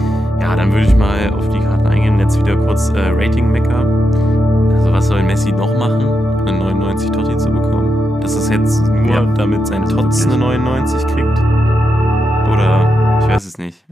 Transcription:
0.00 13.38 D2 medium
0.00 13.38 A2 medium
0.00 10.11 D4 medium
0.00 11.23 A4 medium
0.00 10.12 D5 medium
0.88 taiko medium
10.10 13.38 F#4 medium
10.10 13.38 A4 medium
10.10 13.38 A5 medium
11.19 13.38 F#5 medium
12.00 13.38 C#5 medium

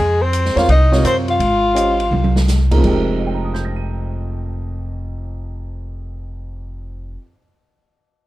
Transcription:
0.00 0.52 F2 medium
0.00 0.23 G#3 medium
0.00 0.23 G#4 medium
0.22 0.59 C4 medium
0.22 0.60 C5 medium
0.33 hi-hat pedal soft
0.33 ride medium
0.45 snare soft
0.56 0.67 E2 medium
0.56 0.67 C4 medium
0.56 0.67 F4 medium
0.56 0.69 F4 medium
0.56 0.67 A#4 medium
0.56 0.67 C#5 medium
0.56 0.70 F5 medium
0.56 snare soft
0.56 ride soft
0.68 1.02 C2 medium
0.68 1.02 D#4 medium
0.68 1.04 D#5 medium
0.68 ride soft
0.91 1.37 C3 medium
0.91 1.38 F4 medium
0.91 1.38 A#4 medium
0.91 1.38 C#5 medium
0.91 snare soft
1.04 1.37 F#2 medium
1.04 1.15 C4 medium
1.04 1.17 C5 medium
1.04 cross-stick medium
1.04 hi-hat pedal medium
1.04 ride medium
1.28 2.43 F4 medium
1.28 2.44 F5 medium
1.28 ride soft
1.40 2.08 G#1 medium
1.40 ride medium
1.75 1.96 C#4 medium
1.75 1.96 G4 soft
1.75 1.97 C5 soft
1.75 1.97 D#5 medium
1.75 hi-hat pedal soft
1.75 ride soft
2.00 ride soft
2.11 2.79 C2 medium
2.11 high tom soft
2.24 high tom soft
2.36 snare medium
2.48 snare medium
2.48 hi-hat pedal medium
2.71 2.78 F3 medium
2.71 2.82 A#3 soft
2.71 2.82 D#4 soft
2.71 2.82 G#4 soft
2.71 2.82 A#4 medium
2.71 kick medium
2.71 crash medium
2.78 7.16 F2 medium
2.78 7.17 F3 medium
2.82 7.15 F1 medium
2.82 7.18 G#3 medium
2.82 7.20 D#4 medium
2.82 kick soft
2.82 crash medium
2.87 7.21 G4 medium
2.87 7.22 A#4 medium
3.19 7.15 D#5 soft
3.27 7.19 G5 soft
3.35 7.23 A#5 soft
3.44 7.27 D#6 soft
3.54 7.32 G6 soft
3.54 cross-stick soft
3.65 7.38 A#6 soft
3.76 7.43 D#7 soft

